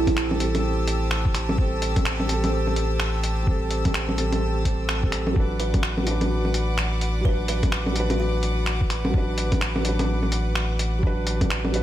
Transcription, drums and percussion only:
0.07 kick loud
0.07 closed hi-hat soft
0.07 low bongo medium
0.17 finger snap loud
0.31 low bongo medium
0.40 closed hi-hat medium
0.55 closed hi-hat soft
0.55 low bongo medium
0.88 closed hi-hat medium
1.11 finger snap loud
1.25 kick loud
1.35 finger snap medium
1.35 closed hi-hat medium
1.49 low bongo medium
1.58 kick loud
1.82 closed hi-hat medium
1.96 kick loud
1.96 closed hi-hat soft
1.96 low bongo soft
2.05 finger snap loud
2.20 low bongo medium
2.29 closed hi-hat medium
2.44 closed hi-hat soft
2.44 low bongo medium
2.67 low bongo soft
2.76 closed hi-hat medium
3.00 finger snap loud
3.24 closed hi-hat medium
3.47 kick loud
3.71 closed hi-hat medium
3.85 kick loud
3.85 closed hi-hat soft
3.85 low bongo soft
3.94 finger snap loud
4.09 low bongo medium
4.18 closed hi-hat soft
4.32 closed hi-hat soft
4.32 low bongo medium
4.65 kick medium
4.65 closed hi-hat medium
4.89 finger snap loud
5.03 kick loud
5.12 finger snap medium
5.12 closed hi-hat medium
5.27 low bongo medium
5.36 kick loud
5.60 closed hi-hat soft
5.74 kick medium
5.74 closed hi-hat soft
5.74 low bongo soft
5.83 finger snap loud
5.97 low bongo medium
6.07 closed hi-hat soft
6.21 closed hi-hat soft
6.21 low bongo medium
6.45 low bongo soft
6.54 closed hi-hat medium
6.78 finger snap loud
7.01 closed hi-hat medium
7.25 kick loud
7.48 closed hi-hat medium
7.63 kick loud
7.63 closed hi-hat soft
7.63 low bongo soft
7.72 finger snap loud
7.86 low bongo medium
7.96 closed hi-hat soft
8.10 closed hi-hat soft
8.10 low bongo medium
8.43 closed hi-hat medium
8.66 finger snap loud
8.81 kick loud
8.90 finger snap medium
8.90 closed hi-hat soft
9.05 low bongo medium
9.14 kick loud
9.38 closed hi-hat medium
9.52 kick loud
9.52 closed hi-hat soft
9.52 low bongo medium
9.61 finger snap loud
9.76 low bongo medium
9.85 closed hi-hat medium
9.99 closed hi-hat soft
9.99 low bongo medium
10.23 low bongo soft
10.32 closed hi-hat medium
10.55 finger snap loud
10.79 closed hi-hat medium
11.03 kick loud
11.27 closed hi-hat medium
11.41 kick loud
11.41 closed hi-hat soft
11.41 low bongo medium
11.50 finger snap loud
11.65 low bongo medium
11.74 closed hi-hat medium

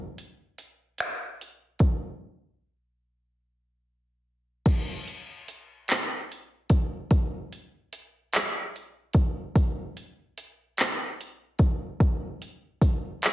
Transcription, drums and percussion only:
0.18 closed hi-hat soft
0.58 closed hi-hat medium
0.98 finger snap medium
0.98 closed hi-hat medium
1.41 closed hi-hat soft
1.79 kick medium
1.79 closed hi-hat medium
4.66 kick loud
4.66 closed hi-hat medium
4.66 crash loud
5.08 closed hi-hat medium
5.48 closed hi-hat medium
5.88 clap loud
5.88 closed hi-hat medium
6.32 closed hi-hat medium
6.70 kick medium
6.70 closed hi-hat medium
7.11 kick loud
7.11 closed hi-hat medium
7.53 closed hi-hat soft
7.93 closed hi-hat medium
8.33 clap loud
8.33 closed hi-hat medium
8.76 closed hi-hat medium
9.13 kick medium
9.13 closed hi-hat medium
9.56 kick loud
9.56 closed hi-hat medium
9.97 closed hi-hat soft
10.38 closed hi-hat medium
10.77 clap loud
10.77 closed hi-hat medium
11.21 closed hi-hat medium
11.59 kick medium
11.59 closed hi-hat medium
12.00 kick loud
12.00 closed hi-hat medium
12.42 closed hi-hat soft
12.81 kick medium
12.81 closed hi-hat medium
13.22 clap loud
13.22 closed hi-hat medium

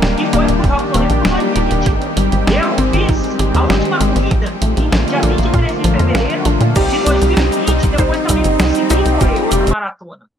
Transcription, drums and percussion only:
0.02 snare loud
0.02 closed hi-hat soft
0.18 closed hi-hat soft
0.33 closed hi-hat medium
0.48 closed hi-hat soft
0.64 kick loud
0.64 closed hi-hat soft
0.79 closed hi-hat soft
0.94 closed hi-hat medium
1.10 closed hi-hat soft
1.25 snare loud
1.25 closed hi-hat soft
1.40 closed hi-hat soft
1.56 closed hi-hat medium
1.71 closed hi-hat soft
1.86 kick loud
1.86 closed hi-hat medium
2.02 closed hi-hat soft
2.17 closed hi-hat medium
2.32 closed hi-hat medium
2.47 snare loud
2.47 closed hi-hat soft
2.63 closed hi-hat soft
2.78 closed hi-hat medium
2.93 closed hi-hat soft
3.09 kick loud
3.09 closed hi-hat medium
3.24 closed hi-hat soft
3.39 closed hi-hat medium
3.55 closed hi-hat medium
3.70 snare loud
3.70 closed hi-hat soft
3.85 closed hi-hat soft
4.01 closed hi-hat medium
4.16 closed hi-hat medium
4.31 kick loud
4.31 closed hi-hat medium
4.46 closed hi-hat soft
4.62 closed hi-hat loud
4.77 closed hi-hat medium
4.92 snare loud
4.92 closed hi-hat medium
5.08 closed hi-hat soft
5.23 closed hi-hat medium
5.38 closed hi-hat soft
5.54 kick loud
5.54 closed hi-hat medium
5.69 closed hi-hat soft
5.84 closed hi-hat medium
5.99 closed hi-hat medium
6.15 snare loud
6.15 closed hi-hat medium
6.30 closed hi-hat soft
6.45 closed hi-hat medium
6.61 closed hi-hat medium
6.76 kick loud
6.76 closed hi-hat medium
6.76 crash loud
6.76 shaker soft
6.91 closed hi-hat soft
7.07 closed hi-hat loud
7.07 shaker medium
7.22 closed hi-hat medium
7.22 shaker soft
7.37 snare loud
7.37 closed hi-hat medium
7.37 shaker soft
7.52 closed hi-hat soft
7.52 shaker soft
7.68 closed hi-hat loud
7.68 shaker medium
7.83 kick loud
7.83 closed hi-hat medium
7.83 shaker soft
7.98 kick loud
7.98 closed hi-hat medium
7.98 shaker soft
8.14 closed hi-hat soft
8.29 kick medium
8.29 closed hi-hat medium
8.29 shaker medium
8.44 closed hi-hat medium
8.44 shaker soft
8.60 snare loud
8.60 closed hi-hat medium
8.60 shaker soft
8.75 closed hi-hat soft
8.75 shaker soft
8.90 closed hi-hat loud
8.90 shaker medium
9.06 closed hi-hat medium
9.06 shaker soft
9.21 kick loud
9.21 closed hi-hat medium
9.21 shaker soft
9.36 closed hi-hat soft
9.52 closed hi-hat loud
9.52 shaker medium
9.67 closed hi-hat medium
9.67 shaker soft

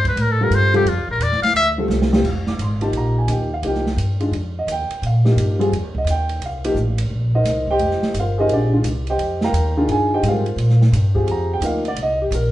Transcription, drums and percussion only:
0.05 kick medium
0.05 ride medium
0.17 ride medium
0.52 hi-hat pedal medium
0.52 ride medium
0.74 ride soft
0.87 ride medium
1.21 hi-hat pedal medium
1.21 ride medium
1.32 snare soft
1.43 snare soft
1.43 ride medium
1.56 ride medium
1.90 snare medium
1.90 hi-hat pedal medium
2.02 snare medium
2.13 snare medium
2.24 kick medium
2.24 crash medium
2.47 snare soft
2.59 hi-hat pedal medium
2.59 ride medium
2.81 ride soft
2.93 ride medium
3.28 hi-hat pedal medium
3.28 ride medium
3.63 ride medium
3.75 snare soft
3.86 snare soft
3.98 hi-hat pedal medium
3.98 ride medium
4.20 ride soft
4.33 ride medium
4.68 hi-hat pedal medium
4.68 ride medium
4.91 ride soft
5.03 ride medium
5.25 snare soft
5.38 hi-hat pedal medium
5.38 ride medium
5.61 ride medium
5.73 ride medium
5.95 kick medium
6.07 hi-hat pedal medium
6.07 ride medium
6.29 ride soft
6.42 ride medium
6.64 ride medium
6.76 hi-hat pedal soft
6.98 ride medium
7.45 snare soft
7.45 hi-hat pedal medium
7.45 ride medium
7.68 kick medium
7.79 ride medium
7.91 snare soft
8.02 snare soft
8.14 hi-hat pedal medium
8.14 ride medium
8.49 ride medium
8.84 hi-hat pedal medium
8.84 ride medium
9.07 ride soft
9.19 ride medium
9.41 snare medium
9.54 hi-hat pedal medium
9.54 ride medium
9.89 ride medium
10.23 hi-hat pedal medium
10.23 ride medium
10.46 ride soft
10.58 ride medium
10.70 snare soft
10.82 snare soft
10.93 hi-hat pedal medium
10.93 ride medium
11.15 kick medium
11.28 ride medium
11.62 hi-hat pedal medium
11.62 ride medium
11.85 ride soft
11.96 ride medium
12.32 hi-hat pedal medium
12.32 ride medium

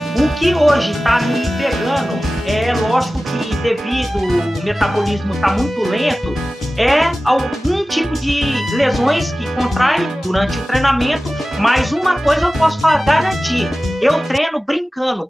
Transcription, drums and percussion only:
0.03 snare soft
0.03 closed hi-hat soft
0.03 high conga medium
0.03 shekere soft
0.16 kick medium
0.16 closed hi-hat soft
0.16 low conga medium
0.16 shekere medium
0.30 kick medium
0.30 closed hi-hat soft
0.30 shekere soft
0.42 closed hi-hat medium
0.42 shekere medium
0.55 shekere soft
0.68 snare medium
0.68 closed hi-hat soft
0.68 high conga medium
0.68 low conga medium
0.68 shekere medium
0.81 shekere soft
0.93 closed hi-hat medium
0.93 high conga medium
0.93 shekere loud
1.07 kick medium
1.07 closed hi-hat soft
1.07 shekere soft
1.19 closed hi-hat soft
1.19 high conga medium
1.19 low conga medium
1.19 shekere medium
1.32 snare medium
1.32 closed hi-hat soft
1.32 shekere soft
1.44 kick medium
1.44 closed hi-hat medium
1.44 shekere medium
1.58 shekere soft
1.70 kick medium
1.70 snare medium
1.70 closed hi-hat medium
1.70 high conga medium
1.70 shekere medium
1.84 snare soft
1.84 closed hi-hat soft
1.84 shekere soft
1.96 closed hi-hat medium
1.96 high conga medium
1.96 low conga medium
1.96 shekere medium
2.10 closed hi-hat soft
2.10 high conga medium
2.10 shekere soft
2.22 kick medium
2.22 snare soft
2.22 open hi-hat medium
2.22 low conga medium
2.22 shekere medium
2.36 kick medium
2.36 shekere soft
2.48 closed hi-hat medium
2.48 high conga medium
2.48 shekere medium
2.62 closed hi-hat soft
2.62 high conga loud
2.62 shekere soft
2.75 snare medium
2.75 closed hi-hat medium
2.75 high conga medium
2.75 shekere medium
2.88 snare soft
2.88 closed hi-hat soft
2.88 low conga medium
2.88 shekere soft
3.01 closed hi-hat medium
3.01 low conga medium
3.01 shekere medium
3.14 kick medium
3.14 snare soft
3.14 low conga medium
3.14 shekere soft
3.26 closed hi-hat medium
3.26 low conga medium
3.26 shekere medium
3.39 snare medium
3.39 closed hi-hat soft
3.39 low conga medium
3.39 shekere soft
3.52 kick medium
3.52 closed hi-hat medium
3.52 shekere medium
3.78 closed hi-hat soft
3.78 shekere soft
3.91 closed hi-hat soft
4.02 closed hi-hat medium
4.02 shekere medium
4.17 kick medium
4.17 snare soft
4.29 kick medium
4.29 open hi-hat medium
4.29 shekere soft
4.42 closed hi-hat soft
4.55 closed hi-hat medium
4.55 shekere medium
4.81 kick medium
4.81 snare medium
4.81 closed hi-hat soft
4.81 shekere soft
4.94 snare medium
5.06 closed hi-hat medium
5.06 shekere medium
5.32 snare soft
5.32 closed hi-hat soft
5.32 shekere soft
5.47 snare medium
5.58 kick medium
5.58 closed hi-hat medium
5.58 shekere medium
5.84 closed hi-hat soft
5.84 shekere soft
5.98 snare soft
5.98 closed hi-hat soft
6.10 closed hi-hat medium
6.10 shekere medium
6.23 kick medium
6.36 kick medium
6.36 open hi-hat medium
6.36 shekere soft
6.61 closed hi-hat medium
6.61 shekere medium
6.75 closed hi-hat soft
6.88 kick medium
6.88 snare medium
6.88 closed hi-hat soft
6.88 shekere soft
7.01 snare medium
7.13 closed hi-hat medium
7.13 shekere medium
7.26 closed hi-hat soft
7.39 closed hi-hat soft
7.39 shekere soft
7.53 snare medium
7.64 kick medium
7.64 closed hi-hat medium
7.64 shekere medium
7.90 closed hi-hat medium
7.90 shekere soft
8.03 closed hi-hat soft
8.15 closed hi-hat medium
8.15 shekere medium
8.29 kick medium
8.29 snare soft
8.41 kick medium
8.41 open hi-hat medium
8.41 shekere soft
8.55 closed hi-hat soft
8.67 closed hi-hat medium
8.67 shekere medium
8.94 kick medium
8.94 snare medium
8.94 closed hi-hat soft
8.94 shekere soft
9.06 snare medium
9.19 closed hi-hat medium
9.19 shekere medium
9.46 closed hi-hat soft
9.46 shekere soft
9.59 snare medium
9.71 kick medium
9.71 closed hi-hat medium
9.71 shekere medium
9.97 closed hi-hat soft
9.97 shekere soft
10.10 closed hi-hat soft
10.23 closed hi-hat medium
10.23 shekere medium
10.36 kick medium
10.49 kick medium
10.49 open hi-hat medium
10.49 shekere soft
10.75 closed hi-hat medium
10.75 shekere medium
10.88 closed hi-hat soft
11.00 kick medium
11.00 snare medium
11.00 closed hi-hat soft
11.00 shekere soft
11.15 snare medium
11.25 closed hi-hat medium
11.25 shekere medium
11.39 snare medium
11.39 closed hi-hat soft
11.51 snare soft
11.51 closed hi-hat medium
11.51 shekere soft
11.66 snare medium
11.76 kick medium
11.76 closed hi-hat medium
11.76 shekere medium
12.01 closed hi-hat medium
12.01 shekere soft
12.18 closed hi-hat soft
12.27 closed hi-hat medium
12.27 shekere medium
12.42 kick medium
12.53 kick medium
12.53 snare soft
12.53 open hi-hat medium
12.53 shekere soft
12.68 closed hi-hat soft
12.79 closed hi-hat medium
12.79 shekere medium
13.06 kick medium
13.06 snare medium
13.06 closed hi-hat soft
13.06 shekere soft
13.20 snare medium
13.31 closed hi-hat medium
13.31 shekere medium
13.57 closed hi-hat soft
13.57 shekere soft
13.72 snare medium
13.83 kick medium
13.83 closed hi-hat medium
13.83 shekere medium
14.09 closed hi-hat soft
14.09 shekere soft
14.23 snare soft
14.23 closed hi-hat soft
14.35 shekere medium

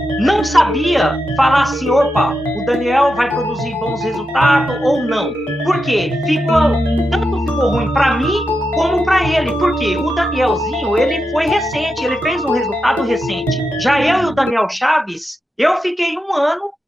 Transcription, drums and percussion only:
0.09 kendang low soft
0.39 kendang slap soft
0.39 kendang high medium
0.69 kendang slap soft
0.84 kendang slap soft
0.98 kendang high soft
1.28 kendang slap soft
1.28 kendang low soft
1.43 kendang slap soft
1.57 kendang slap soft
1.57 kendang low soft
1.86 kendang slap soft
1.86 kendang high soft
2.01 kendang slap soft
2.16 kendang low soft
2.45 kendang low soft
2.74 kendang slap soft
2.74 kendang high soft
3.02 kendang slap soft
3.17 kendang slap soft
3.30 kendang high soft
3.59 kendang slap soft
3.59 kendang low soft
3.72 kendang slap soft
3.86 kendang slap soft
3.86 kendang low soft
4.14 kendang slap soft
4.14 kendang high medium
4.28 kendang slap soft
4.41 kendang low medium
4.55 kendang slap soft
4.68 kendang low soft
4.95 kendang slap soft
4.95 kendang high soft
5.21 kendang slap soft
5.35 kendang slap soft
5.47 kendang high soft
5.61 kendang slap soft
5.73 kendang slap soft
5.73 kendang low soft
5.86 kendang low soft
5.99 kendang low soft
6.10 kendang low soft
6.23 kendang high soft
6.36 kendang high soft
6.48 kendang high soft
6.61 kendang slap soft
6.73 kendang slap soft
6.86 kendang slap soft
6.98 kendang slap soft
6.98 kendang high medium
7.11 kendang slap soft
7.48 kendang low medium
7.60 kendang slap soft
7.72 kendang slap soft
7.72 kendang low medium
8.23 kendang slap soft
8.23 kendang high soft
8.23 kendang low soft
8.36 kendang slap soft
8.49 kendang high soft
8.61 kendang slap soft
8.74 kendang slap soft
8.86 kendang slap soft
8.98 kendang slap soft
8.98 kendang high soft
9.11 kendang slap soft
9.23 kendang low soft
9.49 kendang high soft
9.49 kendang low medium
9.61 kendang slap soft
9.73 kendang slap soft
9.99 kendang high medium
10.23 kendang slap soft
10.35 kendang slap soft
10.47 kendang high soft
10.85 kendang slap soft
10.97 kendang slap soft
10.97 kendang high medium
11.10 kendang slap soft
11.48 kendang low medium
11.72 kendang slap soft
11.72 kendang low medium
12.22 kendang slap soft
12.22 kendang high soft
12.22 kendang low soft
12.35 kendang slap soft
12.47 kendang high soft
12.60 kendang slap soft
12.72 kendang slap soft
12.85 kendang slap soft
12.97 kendang slap soft
12.97 kendang high medium
13.10 kendang slap soft
13.22 kendang low soft
13.47 kendang high soft
13.47 kendang low medium
13.59 kendang slap soft
13.72 kendang slap soft
14.47 kendang high soft

